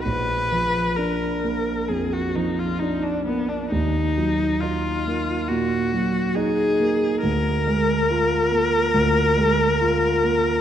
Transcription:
X:1
M:4/4
L:1/16
Q:1/4=68
K:Bbphr
V:1 name="Viola"
c4 B4 A G E F E =D C D | E4 F4 G4 A4 | B16 |]
V:2 name="Grand piano"
B,,,2 F,2 =D2 B,2 F,,2 F,2 D2 B,2 | E,,2 G,2 E2 B,2 B,,2 G,2 E2 B,2 | =D,,2 A,2 F2 B,2 D,,2 A,2 F2 B,2 |]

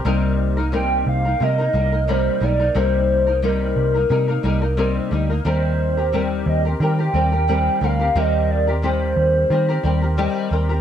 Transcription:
X:1
M:4/4
L:1/16
Q:"Swing 16ths" 1/4=89
K:Eb
V:1 name="Soft synth lead"
z4 g2 f2 e4 c2 d2 | c4 B8- B2 z2 | c6 e2 g6 f2 | e2 d2 c8- c2 z2 |]
V:2 name="Nylon-string guitar"
[C,G,B,EB]3 [B,EB] [C,G,B,EB]3 [B,EB] [G,B,EB] [B,EB] [G,B,EB] [B,EB] [C,G,B,EB]2 [G,B,EB] [B,EB] | [C,G,B,EB]3 [B,EB] [C,G,B,EB]3 [B,EB] [G,B,EB] [B,EB] [G,B,EB] [B,EB] [C,G,B,EB]2 [G,B,EB] [B,EB] | [E,G,CGB]3 [CGB] [E,G,CGB]3 [CGB] [G,CGB] [CGB] [G,CGB] [CGB] [E,G,CGB]2 [G,CGB] [CGB] | [E,G,CGB]3 [CGB] [E,G,CGB]4 [G,CGB] [CGB] [G,CGB] [CGB] [E,G,CGB]2 [G,CGB] [CGB] |]
V:3 name="Picked electric bass" clef=bass
C,,6 C,,2 C,2 C,,4 _C,,2 | C,,6 C,,2 C,2 C,,4 D,,2 | E,,6 E,,2 E,2 E,,4 D,,2 | E,,6 E,,2 E,2 E,,3 z E,,2 |]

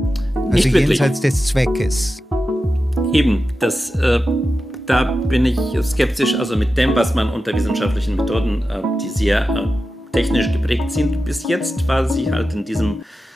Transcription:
X:1
M:4/4
L:1/16
Q:1/4=92
K:C#m
V:1 name="Synth stab"
z2 [A,EF] z3 [A,EF] z3 [A,EF] z3 [EF] [A,EF] | z2 [B,CE] z3 [B,CD] z3 [B,CD] z3 [CE] [B,CE] | z2 [A,B,D] z3 [A,B,F] z3 [A,B,F] z3 [B,D] [A,B,D] | z2 [A,CE] z3 [A,CE] z3 [A,CE] z3 [CE] [A,CE] |
z2 [CD] [E,CD] z2 [CD] [E,CD] z2 [CD] [E,CD] z2 [E,CD] z |]
V:2 name="808-style bass" clef=bass
F,,,3 E,,,3 z2 F,,,3 G,,,2 z F,,, z | C,,3 B,,,3 z2 C,,3 C,, z2 F,,,2 | B,,,3 A,,,3 z2 B,,,3 C,,2 z B,,, z | A,,,3 G,,,3 z2 A,,,3 A,,, z2 G,,,2 |
C,,3 B,,,3 z2 C,,3 D,,2 z C,, z |]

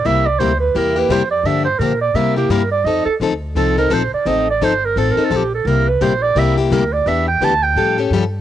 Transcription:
X:1
M:4/4
L:1/16
Q:"Swing" 1/4=171
K:Cmix
V:1 name="Clarinet"
e2 d2 c2 =B2 _B2 =B2 c2 d2 | e2 c2 B2 d2 e2 G2 B2 d2 | _e2 A2 z4 A2 B2 c2 d2 | _e2 d2 c2 B2 (3A2 B2 A2 G2 A2 |
B2 =B2 c2 d2 e2 G2 _B2 d2 | e2 g2 a2 g4 z6 |]
V:2 name="Steel-string acoustic guitar"
[C,G,B,EG]2 z2 [C,G,B,EG] z3 [C,G,B,EG]2 [B,EG]2 [C,G,B,EG] z3 | [D,F,B,DG]2 z2 [D,F,B,DG] z3 [C,G,B,EG]2 [B,EG]2 [C,G,B,EG] z3 | [F,C_EA]2 z2 [F,CEA] z3 [F,CEA]2 [CEA]2 [F,CEA] z3 | [F,C_EA]2 z2 [F,CEA] z3 [F,CEA]2 [CEA]2 [F,CEA] z3 |
[C,G,B,EG]2 z2 [C,G,B,EG] z3 [C,G,B,EG]2 [B,EG]2 [C,G,B,EG] z3 | [E,=B,DG]2 z2 [E,B,DG] z3 [^E,G,^CGA]2 [CGA]2 [E,G,CGA] z3 |]
V:3 name="Upright bass" clef=bass
C,,4 D,,4 E,,4 F,,4 | G,,4 B,,4 C,4 G,,4 | F,,2 z2 D,,4 C,,4 B,,,2 z2 | A,,,4 G,,,4 A,,,2 z2 B,,,4 |
C,,4 B,,,4 C,,4 D,,4 | E,,4 D,,4 A,,4 G,,4 |]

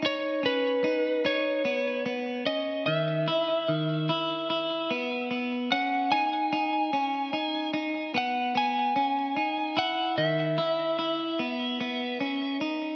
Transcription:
X:1
M:4/4
L:1/8
Q:1/4=74
K:C#dor
V:1 name="Electric slide guitar"
c B2 c2 z d e- | e4- e z f g- | g3 z f g3 | f e6 z |]
V:2 name="Clean electric guitar"
D C D D B, B, C D, | E D, E E B, B, C D | D C D D B, B, C D | E D, E E B, B, C D |]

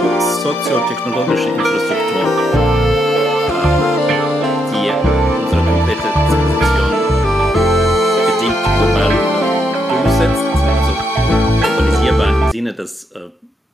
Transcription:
X:1
M:4/4
L:1/16
Q:"Swing 16ths" 1/4=96
K:Bblyd
V:1 name="String section"
[dd']8 [B,b]8 | [Dcf]16 | [Eda]16 | [Agc']16 |
[A,g^c']16 |]
V:2 name="Vibraphone"
c2 z12 z2 | z2 A c12- c- | c z4 z a8- a2 | c e12- e2 z |
z12 A4 |]
V:3 name="Clean electric guitar"
[DFBd]2 z2 [DFBd] z2 [DFBd] z2 [CEBd] z [CEBe] z2 [CEBd] | [CFAd]2 z2 [CFAd] z2 [CFAd] z2 [CFAd] z [CFAe] z2 [CFAd] | [B,EAd]2 z2 [B,EAd] z2 [B,EAd] z2 [B,EAd] z [B,EAe] z2 [B,EAd] | [CGAe]2 z2 [CGAe] z2 [CGAe] z2 [CGAe] z [CGAf] z2 [CGAe] |
[^CGAe]2 z2 [CGAe] z2 [CGAe] z2 [CGAe] z [CGAg] z2 [CGAe] |]
V:4 name="Tenor saxophone"
F2 z8 B2 A2 G2 | A6 F3 D3 C2 C2- | C6 z4 B2 A2 G2 | A6 F3 D3 C2 _D2- |
_D6 z4 B2 A2 G2 |]
V:5 name="Grand piano"
[F,B,D_G=G]6 z2 [E,CDB]4 z2 [E,CDB]2 | [D,B,CA]6 z2 [D,B,CA]2 [D,B,C_A=A]4 z2 | [E,B,DA]6 z2 [E,B,DA]2 [E,B,Da]4 z2 | [F,A,EG]6 z2 [F,A,EA]2 [F,_A,=A,EG]4 z2 |
[E,A,^CG]6 z2 [E,A,CA]2 [E,A,Ca]4 z2 |]
V:6 name="Fingered electric bass" clef=bass
z16 | B,,,3 z4 D,, z8 | C,,2 z E,,3 z D,,3 C,,2 z C,, G,,,2 | F,,,3 z4 G,,,4 z4 z |
A,,,2 z ^C,,3 z B,,, A,,, A,,, z C,,2 C,, C,,2 |]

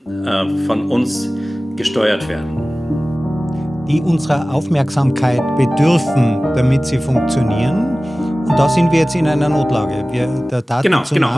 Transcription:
X:1
M:6/8
L:1/8
Q:3/8=57
K:Gm
V:1 name="Grand piano"
z6 | z6 | z3 [da] [eg] [df] | [Be]2 [df] [e_g]2 z |
[ea]3 [eg]2 z |]
V:2 name="Grand piano" clef=bass
G,, D, G, B,2 G, | E,, B,, E, _G,2 E, | G,,2 [G,B,D] [D,G,B,]2 [G,B,D] | E,,2 [_G,B,E] [G,B,E]2 [G,B,E] |
C,,2 [G,CE] [G,CE]2 [G,CE] |]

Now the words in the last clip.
äh, von uns gesteuert werden. Die unserer Aufmerksamkeit bedürfen, damit sie funktionieren. Und da sind wir jetzt in einer Notlage. Wir, der genau, genau.